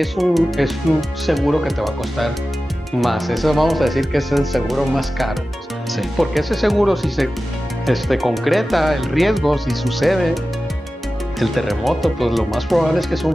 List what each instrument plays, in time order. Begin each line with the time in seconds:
Already playing: analog synth pad F4
0.03 analog synth bass C#2, analog synth pad C#4 G#4, clean electric guitar C#4, kick, closed hi-hat
0.20 clean electric guitar C#5, closed hi-hat
0.37 analog synth bass G#1, clean electric guitar C#4, closed hi-hat
0.53 clean electric guitar C#4, closed hi-hat
0.70 analog synth bass C#2, clean electric guitar C#4, snare, closed hi-hat
0.87 clean electric guitar C#5, closed hi-hat
1.03 analog synth bass C#2, clean electric guitar C#4, kick, closed hi-hat
1.20 clean electric guitar G#4, closed hi-hat
1.37 analog synth bass C#2, clean electric guitar C#4, kick, closed hi-hat
1.54 clean electric guitar C#5
1.70 analog synth bass C#2, clean electric guitar C#4, kick, closed hi-hat
1.87 clean electric guitar C#4, closed hi-hat
2.03 analog synth bass C#2, clean electric guitar C#4, snare, closed hi-hat
2.20 clean electric guitar C#5
2.37 analog synth bass C#2, clean electric guitar C#4, closed hi-hat
2.53 clean electric guitar G#4, closed hi-hat
2.70 analog synth bass F1, clean electric guitar F3, analog synth pad C4 A4, kick, closed hi-hat
2.87 clean electric guitar F4, closed hi-hat
3.03 analog synth bass F2, clean electric guitar F3, closed hi-hat
3.20 clean electric guitar F3, closed hi-hat
3.37 analog synth bass F1, clean electric guitar F3, snare, closed hi-hat
3.53 clean electric guitar F4, snare, closed hi-hat
3.70 analog synth bass F1, clean electric guitar F3, closed hi-hat
3.87 clean electric guitar C4, closed hi-hat
4.03 analog synth bass F1, clean electric guitar F3, kick, closed hi-hat
4.20 clean electric guitar F4
4.37 analog synth bass F1, clean electric guitar F3, closed hi-hat
4.53 clean electric guitar F3, closed hi-hat
4.70 analog synth bass F1, clean electric guitar F3, snare, closed hi-hat
4.87 clean electric guitar F4, closed hi-hat
5.03 analog synth bass F1, clean electric guitar F3, closed hi-hat
5.20 clean electric guitar C4, closed hi-hat
5.37 analog synth bass A#1, clean electric guitar A#3, analog synth pad C#4 A#4, synth arpeggio sound A#4, kick, closed hi-hat
5.53 clean electric guitar A#4, synth arpeggio sound C#5, closed hi-hat
5.70 analog synth bass A#2, synth arpeggio sound A#3, clean electric guitar A#3, closed hi-hat
5.87 clean electric guitar A#3, closed hi-hat
6.03 analog synth bass A#1, clean electric guitar A#3, synth arpeggio sound C#4, snare, closed hi-hat
6.20 synth arpeggio sound F4, clean electric guitar A#4, closed hi-hat
6.37 analog synth bass A#1, clean electric guitar A#3, synth arpeggio sound A#4, kick, closed hi-hat
6.53 clean electric guitar F4, synth arpeggio sound C#5, closed hi-hat
6.70 analog synth bass A#1, clean electric guitar A#3, synth arpeggio sound A#3, kick, closed hi-hat
6.87 clean electric guitar A#4
7.03 analog synth bass A#1, clean electric guitar A#3, synth arpeggio sound C#4, kick, closed hi-hat
7.20 clean electric guitar A#3, synth arpeggio sound F4, closed hi-hat
7.37 analog synth bass A#1, clean electric guitar A#3, synth arpeggio sound A#4, snare, closed hi-hat
7.53 clean electric guitar A#4, synth arpeggio sound C#5
7.70 analog synth bass A#1, synth arpeggio sound A#3, clean electric guitar A#3, closed hi-hat
7.87 clean electric guitar F4, closed hi-hat
8.03 analog synth bass A#1, clean electric guitar A#3, synth arpeggio sound C#4, analog synth pad D#4, kick, closed hi-hat
8.20 synth arpeggio sound F4, clean electric guitar A#4, closed hi-hat
8.37 analog synth bass A#2, clean electric guitar A#3, synth arpeggio sound A#4, closed hi-hat
8.53 clean electric guitar A#3, synth arpeggio sound C#5, closed hi-hat
8.70 analog synth bass A#1, synth arpeggio sound A#3, clean electric guitar A#3, snare, closed hi-hat
8.87 clean electric guitar A#4, closed hi-hat
9.03 analog synth bass A#1, clean electric guitar A#3, synth arpeggio sound C#4, closed hi-hat
9.20 synth arpeggio sound F4, clean electric guitar F4, closed hi-hat
9.37 analog synth bass A#1, clean electric guitar A#3, synth arpeggio sound A#4, kick, closed hi-hat
9.53 clean electric guitar A#4, synth arpeggio sound C#5
9.70 analog synth bass A#1, clean electric guitar A#3, synth arpeggio sound A#3, closed hi-hat
9.87 clean electric guitar A#3, closed hi-hat
10.03 analog synth bass A#1, clean electric guitar A#3, synth arpeggio sound C#4, snare, closed hi-hat
10.20 synth arpeggio sound F4, clean electric guitar A#4
10.37 analog synth bass A#1, clean electric guitar A#3, synth arpeggio sound A#4, closed hi-hat
10.53 clean electric guitar F4, synth arpeggio sound C#5, closed hi-hat
10.70 analog synth bass C#2, synth arpeggio sound G#3, clean electric guitar C#4, analog synth pad F4 G#4, kick, closed hi-hat
10.86 clean electric guitar C#5, closed hi-hat
11.03 analog synth bass G#1, clean electric guitar C#4, synth arpeggio sound C#4, closed hi-hat
11.20 clean electric guitar C#4, synth arpeggio sound F4, closed hi-hat
11.37 analog synth bass C#2, clean electric guitar C#4, synth arpeggio sound G#4, snare, closed hi-hat
11.53 clean electric guitar C#5, synth arpeggio sound C#5, closed hi-hat
11.70 analog synth bass C#2, synth arpeggio sound G#3, clean electric guitar C#4, kick, closed hi-hat
11.86 clean electric guitar G#4, closed hi-hat
12.03 analog synth bass C#2, clean electric guitar C#4, synth arpeggio sound C#4, kick, closed hi-hat
12.20 synth arpeggio sound F4, clean electric guitar C#5
12.36 analog synth bass C#2, clean electric guitar C#4, synth arpeggio sound G#4, kick, closed hi-hat
12.53 clean electric guitar C#4, synth arpeggio sound C#5, closed hi-hat
12.70 analog synth bass C#2, synth arpeggio sound G#3, clean electric guitar C#4, snare, closed hi-hat
12.86 clean electric guitar C#5
13.03 analog synth bass C#2, clean electric guitar C#4, synth arpeggio sound C#4, closed hi-hat
13.20 synth arpeggio sound F4, clean electric guitar G#4, closed hi-hat